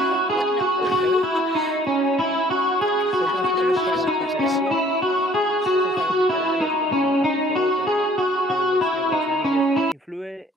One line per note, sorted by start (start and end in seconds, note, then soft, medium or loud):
0.00 0.29 F#4 medium
0.30 0.60 G#4 medium
0.61 0.90 F#4 medium
0.92 1.23 F#4 medium
1.23 1.55 E4 medium
1.55 1.86 D#4 medium
1.87 2.19 C#4 medium
2.19 2.50 E4 medium
2.50 2.81 F#4 medium
2.81 3.12 G#4 medium
3.13 3.43 F#4 medium
3.44 3.76 F#4 medium
3.77 4.08 E4 medium
4.07 4.39 D#4 medium
4.39 4.71 C#4 medium
4.71 5.02 E4 medium
5.02 5.34 F#4 medium
5.34 5.65 G#4 medium
5.66 5.96 F#4 medium
5.97 6.29 F#4 medium
6.29 6.61 E4 medium
6.61 6.92 D#4 medium
6.92 7.24 C#4 medium
7.24 7.56 D#4 medium
7.55 7.86 F#4 medium
7.87 8.17 G#4 medium
8.18 8.49 F#4 medium
8.50 8.81 F#4 medium
8.81 9.13 E4 medium
9.12 9.44 D#4 medium
9.44 9.76 C#4 medium
9.76 9.92 E4 medium